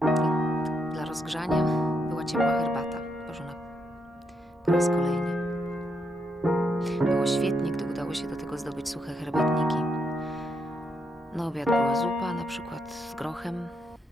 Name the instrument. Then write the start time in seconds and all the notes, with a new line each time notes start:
grand piano
0.02 D#3 A#3 F#4
0.07 D#5
1.49 D#3 A#3 F#4 D#5
2.35 A#3 A#4 C#5
2.40 F5
4.68 F3 F4 G#4
4.73 C5
6.44 F3 F4 G#4 A#4
7.01 C#3 G#3 F4
7.06 C#5
9.34 D#3 A#3 F#4
9.39 D#5
11.67 A#3 A#4 C#5
11.72 F5